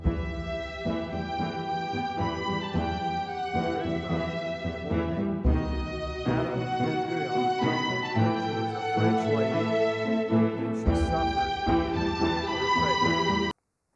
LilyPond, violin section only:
\new Staff \with { instrumentName = "Violin section" } { \time 5/4 \key e \minor \tempo 4 = 111 e''2 g''4 g''4 b''8. a''16 | g''4 fis''4 e''2~ e''8 r8 | dis''2 fis''4 fis''4 b''8. a''16 | g''4 fis''4 e''2~ e''8 r8 |
g''2 a''4 b''2 | }